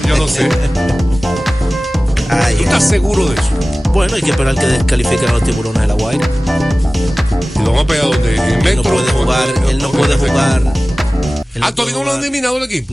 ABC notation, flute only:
X:1
M:4/4
L:1/16
Q:"Swing 16ths" 1/4=126
K:C
V:1 name="Flute"
z6 d2 z2 c4 c2 | z6 d d z8 | z6 d2 z2 c4 z2 | z6 d d z8 |
z6 d2 z2 c4 c2 | z6 d d z8 |]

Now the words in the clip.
Yo no sé. Ay, ¿Tú ay, estás ay. seguro de eso? Bueno, hay que esperar que descalifiquen a los tiburones de la Guaira. ¿Y lo van a pegar donde? ¿En Él metro? no puede jugar, o- él no puede jugar. Campo? Él Ah, no todavía no lo han eliminado el equipo.